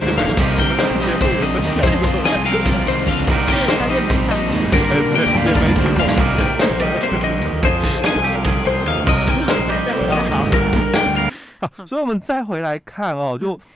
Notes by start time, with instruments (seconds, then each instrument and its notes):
Already playing: fingered electric bass D2, clean electric guitar G3 A#3 F4 A#4 C5
0.00 clean electric guitar G#2
0.07 snare
0.17 fingered electric bass F1, clean electric guitar A#2 F5, snare
0.28 fingered electric bass A#1, snare
0.37 fingered electric bass C2, overdriven electric guitar C3 D#3 G3 C4 G4, clean electric guitar C3 G4 D#5, kick, closed hi-hat, crash
0.52 clean electric guitar A#4
0.58 overdriven electric guitar G3 C4 G4, clean electric guitar G5, kick, closed hi-hat
0.78 overdriven electric guitar D#3 G3 C4 G4, clean electric guitar C5, snare, closed hi-hat
0.84 clean electric guitar D#4
0.91 fingered electric bass A#1
1.00 overdriven electric guitar G3 C4 G4, clean electric guitar G3 D#5, snare, closed hi-hat
1.04 clean electric guitar G4
1.20 overdriven electric guitar C3 D#3 G3 C4 G4, clean electric guitar C3 C5, kick, closed hi-hat
1.32 fingered electric bass A#1
1.41 clean electric guitar D3 D#5, overdriven electric guitar G3 C4 G4, closed hi-hat
1.62 fingered electric bass D#2, overdriven electric guitar D#3 G3 C4 G4, clean electric guitar D#3, snare, closed hi-hat
1.75 fingered electric bass D#2
1.81 fingered electric bass F2, overdriven electric guitar F3 G#3 C4 F4, clean electric guitar C5, kick, closed hi-hat
1.86 clean electric guitar F3 G#4
2.02 overdriven electric guitar G#3 C4 F4, kick, closed hi-hat
2.24 overdriven electric guitar F3 G#3 C4 F4, clean electric guitar G#4 G#5, snare, closed hi-hat
2.36 fingered electric bass C2
2.43 overdriven electric guitar G#3 C4 F4, clean electric guitar C4 A#4 F5, closed hi-hat
2.65 overdriven electric guitar F3 G#3 C4 F4, clean electric guitar F3 D5, kick, snare, closed hi-hat
2.85 fingered electric bass C2, clean electric guitar D#3 C5, overdriven electric guitar G#3 C4 F4, closed hi-hat
3.06 fingered electric bass D#2, clean electric guitar D3 F5, overdriven electric guitar F3 G#3 C4 F4, kick, closed hi-hat
3.17 fingered electric bass C#2
3.27 fingered electric bass C2, overdriven electric guitar C3 G3 C4 D#4, clean electric guitar C3 G3 A#3 D#5, kick, crash
3.31 clean electric guitar D#4 A#4
3.47 overdriven electric guitar G3 C4 D#4, clean electric guitar G5, kick, snare, closed hi-hat
3.68 overdriven electric guitar C3 G3 C4 D#4, clean electric guitar D#4 C5, snare, closed hi-hat
3.80 fingered electric bass A#1
3.89 clean electric guitar G3 G4 D#5, overdriven electric guitar G3 C4 D#4, closed hi-hat
4.10 overdriven electric guitar C3 G3 C4 D#4, clean electric guitar C3 C5, kick, closed hi-hat
4.22 fingered electric bass A#1
4.30 clean electric guitar A#2 D#5, overdriven electric guitar G3 C4 D#4, closed hi-hat
4.51 fingered electric bass D#2, clean electric guitar G#2, overdriven electric guitar C3 G3 C4 D#4, closed hi-hat
4.63 fingered electric bass G#1
4.72 fingered electric bass G1, clean electric guitar G2 G3 A#3 F4 A#4, overdriven electric guitar G2 D3 G3 A#3 D4, kick, closed hi-hat
4.93 overdriven electric guitar G3 A#3 D4, high tom
5.04 high tom
5.13 overdriven electric guitar D3 G3 A#3 D4, clean electric guitar D4 G5, high tom
5.25 fingered electric bass D2, clean electric guitar F4, snare
5.33 clean electric guitar G3 G4 F5, overdriven electric guitar G3 A#3 D4, mid tom
5.45 clean electric guitar A#4, snare
5.54 overdriven electric guitar G2 D3 G3 A#3 D4, clean electric guitar G2 D5, kick, mid tom
5.66 mid tom
5.75 fingered electric bass D2, clean electric guitar G#2 C5, overdriven electric guitar G3 A#3 D4, kick
5.86 floor tom
5.96 fingered electric bass F1, clean electric guitar A#2 F5, overdriven electric guitar D3 G3 A#3 D4, floor tom
6.07 fingered electric bass G2, snare
6.17 fingered electric bass C2, clean electric guitar C3 G3 A#3 D#4 A#4 D#5, kick, crash
6.38 clean electric guitar G5, kick, snare, ride
6.59 clean electric guitar D#4 C5, snare, ride
6.70 fingered electric bass A#1
6.80 clean electric guitar G3 G4 D#5, ride
7.01 clean electric guitar C3 C5, snare, ride
7.12 fingered electric bass A#1
7.21 clean electric guitar D3 D#5, ride
7.41 fingered electric bass D#2, clean electric guitar D#3, ride
7.53 fingered electric bass D#2
7.62 fingered electric bass F2, clean electric guitar F3 G#4 C5, kick, ride
7.84 kick, ride
8.02 clean electric guitar G#4, snare, ride
8.06 clean electric guitar G#5
8.16 fingered electric bass C2
8.23 clean electric guitar C4 G4, snare, ride
8.27 clean electric guitar F5
8.35 clean electric guitar A#4
8.44 clean electric guitar G#4 D5, kick, snare, ride
8.65 fingered electric bass C2, clean electric guitar C3 G#4 C5, ride
8.86 fingered electric bass D#2, clean electric guitar D#4 F5, ride
8.97 fingered electric bass D2
9.05 fingered electric bass C2, clean electric guitar C3 A#4 D#5, kick, crash
9.27 clean electric guitar G5, kick, ride
9.48 clean electric guitar D#4 C5, snare, ride
9.59 fingered electric bass A#1
9.69 clean electric guitar G3 G4 D#5, ride
9.90 clean electric guitar C3 C5, ride
10.01 fingered electric bass A#1
10.10 clean electric guitar A#2 D#5, ride
10.31 fingered electric bass D#2, clean electric guitar G#2, ride
10.43 fingered electric bass G#1
10.52 fingered electric bass G1, clean electric guitar G2 A#4, kick, ride
10.73 kick, snare, ride
10.93 clean electric guitar D4 G5, snare, ride
11.06 fingered electric bass D2, clean electric guitar F4
11.15 clean electric guitar G3 A#4 F5, ride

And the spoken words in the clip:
对对，我们在节目也分享过了，他就没上课，哎，对，也没听我们节目。OK 啊，好了，所以我们赶快再回来。好，好，所以我们再回来看哦，就